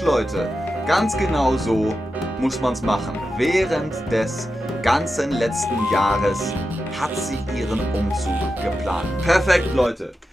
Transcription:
Already playing: C2 C#5
0.05 G#3 C4 D#4 G4, high bongo, high conga
0.21 C5, high conga
0.36 F2 G#3 C4 D#4 G4 D#5, high bongo, low bongo, high conga
0.52 F5, high bongo
0.67 high bongo, high conga
0.74 G#3 C4 D#4 G4
0.83 G#5, high bongo, high conga
0.98 high bongo, high conga
1.13 C2 G#3 C4 D#4 G4, high bongo, high conga
1.29 high bongo, high conga, low conga
1.44 G#3 C4 D#4 G4, high conga
1.60 F2, high bongo, low bongo, high conga
1.75 high bongo, high conga
1.82 G#3 C4 D#4 G4
1.91 high bongo, high conga
2.06 high bongo, high conga
2.13 G#3 C4 D#4 G4
2.22 high bongo, high conga
2.37 C2, high bongo, high conga
2.52 G#3 C4 D#4 G4, high bongo, high conga
2.68 high conga
2.83 A#1 G#3 C4 D#4 G4, high bongo, low bongo, high conga
2.99 high bongo, high conga
3.14 A#5, high bongo, high conga
3.21 G#3 C4 C#4 F4
3.30 G#5, high bongo, high conga
3.45 G5, high bongo, high conga
3.60 A#2 G#3 C4 C#4 F4 F5, high bongo, high conga
3.76 C#5, high bongo, high conga, low conga
3.90 G#3 C4 C#4 F4 C#5, high conga, low conga
4.07 A#2 C5, high bongo, low bongo, high conga
4.22 C5, high bongo, high conga
4.30 G#3 C4 C#4 F4
4.38 high bongo, high conga
4.53 C#5, high bongo, high conga
4.60 G#3 C4 C#4 F4
4.69 C#5, high bongo, high conga
4.84 F2 D#5, high bongo, high conga
5.00 G#3 C4 C#4 F4, high bongo, high conga
5.15 C#5, high conga
5.30 F2 G#3 C4 C#4 F4 F5, high bongo, low bongo, high conga
5.46 G#5, high bongo, high conga
5.62 high bongo, high conga, long guiro
5.69 G#3 C4 D#4 G4
5.78 C6, high bongo
5.93 high bongo, high conga, short guiro
6.07 C2 G#3 C4 D#4 G4, high bongo, high conga, short guiro
6.24 high bongo, high conga, low conga, long guiro
6.39 G#3 C4 D#4 G4, high conga, low conga
6.55 F2, high bongo, low bongo, high conga, short guiro
6.70 high bongo, high conga, short guiro
6.77 G#3 C4 D#4 G4
6.86 high bongo, high conga, long guiro
7.02 high bongo
7.09 G#3 C4 D#4 G4
7.17 high bongo, high conga, short guiro
7.32 C2, high bongo, high conga, short guiro
7.47 G#3 C4 D#4 G#4, high bongo, high conga, long guiro
7.63 high conga
7.78 C#2 G#3 C4 D#4 G4, high bongo, low bongo, high conga, short guiro
7.95 high bongo, short guiro
8.10 G#5, high bongo, high conga, long guiro
8.17 G#3 C4 D#4 F4
8.25 G5, high bongo, high conga
8.41 high bongo, high conga, short guiro
8.56 C#2 G#3 C4 D#4 F4 F5, high bongo, high conga, short guiro
8.72 D#5, high bongo, high conga, low conga, long guiro
8.86 G#3 C4 D#4 F4 C5, high conga
9.03 C2, high bongo, low bongo, high conga, short guiro
9.19 high bongo, high conga, short guiro
9.26 G#3 C4 D#4 F4
9.34 C5, high bongo, high conga, long guiro
9.50 A#4, high bongo, high conga
9.56 A#3 C#4 E4 G4
9.65 high bongo, high conga, short guiro
9.80 G2 C#5, high bongo, high conga, short guiro

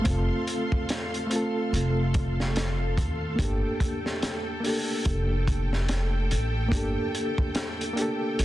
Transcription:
Already playing: A4 F5 C6
0.01 A3 C4, closed hi-hat
0.06 F1 F4, kick
0.10 A4
0.47 closed hi-hat
0.72 kick
0.89 snare, closed hi-hat
1.14 closed hi-hat
1.27 A3 C4, closed hi-hat
1.33 F4 A4
1.73 F1, closed hi-hat
2.14 kick, closed hi-hat
2.40 snare
2.56 snare, closed hi-hat
2.97 D#2, kick, closed hi-hat
3.36 G1 A#3 D4 G5, kick, closed hi-hat
3.41 G4 A4
3.80 kick, closed hi-hat
4.06 snare
4.22 snare, closed hi-hat
4.60 A#3 D4, open hi-hat
4.67 G4 A4
5.05 F1, kick, closed hi-hat
5.48 kick, closed hi-hat
5.73 snare
5.88 snare, closed hi-hat
6.31 A1, closed hi-hat
6.68 G1 A#3 D4, kick
6.73 G4, closed hi-hat
6.77 A4
7.15 closed hi-hat
7.38 kick
7.55 snare, closed hi-hat
7.81 closed hi-hat
7.93 A#3 D4
7.97 G4, closed hi-hat
8.02 A4
8.39 G1, closed hi-hat

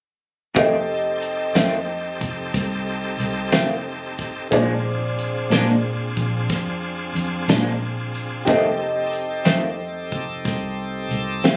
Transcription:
0.55 F1 F2 D#3 A3 C4 D#4 G4 A4 D#5, kick, closed hi-hat
1.22 closed hi-hat
1.55 F2 D#3 A3 C4, snare, closed hi-hat
2.21 F1, kick, closed hi-hat
2.54 C2, kick, closed hi-hat
3.20 C2, closed hi-hat
3.52 F1 F2 D#3 A3 C4, snare, closed hi-hat
4.19 kick, closed hi-hat
4.51 A#1 A#2 F3 G#3 C4 D4 F4 G#4 C5 D5, kick, closed hi-hat
5.19 closed hi-hat
5.50 A#2 F3 G#3 D4, snare, closed hi-hat
6.17 A#1, kick, closed hi-hat
6.50 F2, kick, snare, closed hi-hat
7.15 F2, closed hi-hat
7.48 A#1 A#2 F3 G#3 D4, snare, closed hi-hat
8.15 closed hi-hat
8.45 F1 F2 D#3 A3 C4 D#4 G4 A4 D#5, kick, closed hi-hat
9.13 closed hi-hat
9.45 F2 D#3 A3 C4, snare, closed hi-hat
10.12 F1, kick, closed hi-hat
10.45 C2, kick, snare, closed hi-hat
11.11 C2, closed hi-hat
11.44 F1 F2 D#3 A3 C4, snare, closed hi-hat

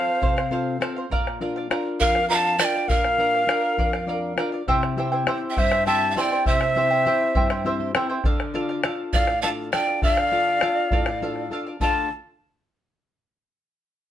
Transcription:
Already playing: C4 F4 A4 C5 F5
0.21 C3 A4 C5 F5, bombo low
0.36 C5 F5, bombo rim
0.51 C4 F4 A4 C5 F5, bombo rim
0.80 C4 F4 A4 C5 F5, bombo rim
0.96 C5 F5
1.10 A#2 A#4 D5 F5, bombo rim, bombo low
1.27 bombo rim
1.41 D4 F4 A#4 D5 F5
1.56 D5 F5, bombo rim
1.71 D4 F4 A#4 D5 F5, bombo rim
2.00 F2 A#4 D5 F5, bombo low
2.15 D5 F5, bombo rim
2.29 D4 F4 A#4 D5 F5 A#5, bombo rim
2.34 A5
2.59 D4 F4 A#4 D5 F5 A5, bombo rim
2.64 G5
2.75 D5 F5
2.88 A#2 A#4 D5 F5, bombo low
3.04 bombo rim
3.18 D4 F4 A#4 D5 F5, bombo rim
3.34 D5 F5, bombo rim
3.47 D4 F4 A#4 D5 F5, bombo rim
3.77 F2 A#4 D5 F5, bombo rim, bombo low
3.93 D5 F5, bombo rim
4.07 D4 F4 A#4 D5 F5, bombo rim
4.37 D4 F4 A#4 D5 F5, bombo rim
4.52 D5 F5
4.68 C3 E4 G4 C5 E5 G5, bombo rim, bombo low
4.83 bombo rim
4.96 C4 E4 G4 C5 E5 G5
5.12 E4 C5 G5, bombo rim
5.27 C4 E4 G4 C5 E5 G5, bombo rim
5.50 E5 G5
5.56 G2 E4 C5 E5 G5, bombo low
5.71 E4 C5 G5, bombo rim
5.86 C4 E4 G4 C5 E5 G5 A5, bombo rim
6.10 F5 A5
6.16 C4 E4 G4 C5 D5 E5 G5 A5
6.21 G5
6.31 E4 C5 G5
6.46 C3 E4 C5 E5 G5, bombo rim, bombo low
6.61 bombo rim
6.76 C4 E4 G4 C5 E5 G5
6.90 E4 C5 G5
7.06 C4 E4 G4 C5 E5 G5
7.35 G2 E4 C5 E5 G5, bombo low
7.50 E4 C5 G5, bombo rim
7.65 C4 E4 G4 C5 E5 G5, bombo rim
7.80 C5
7.95 C4 E4 G4 A4 C5 E5 G5, bombo rim
8.09 E4 C5 G5
8.24 D3 A4 D5 F5, bombo rim, bombo low
8.40 bombo rim
8.54 D4 F4 A4 D5 F5
8.69 D5 F5, bombo rim
8.83 D4 F4 A4 D5 F5, bombo rim
9.13 A2 A4 D5 F5, bombo low
9.27 D5 F5, bombo rim
9.42 D4 F4 A4 D5 F5 A5, bombo rim
9.72 D4 F4 A4 D5 F5 G5, bombo rim
9.87 D5 F5
10.02 D3 A4 D5 E5 F5, bombo rim, bombo low
10.15 F5, bombo rim
10.32 D4 F4 A4 D5 F5, bombo rim
10.47 D5 F5
10.61 D4 F4 A4 D5 F5, bombo rim
10.91 A2 A4 D5 F5, bombo low
11.06 D5 F5, bombo rim
11.22 D4 F4 A4 D5 F5
11.36 bombo rim
11.50 D4 F4 A4 D5 F5
11.67 D5 F5
11.80 D3 A3 D4 F4 A4 D5 F5 A5, bombo low

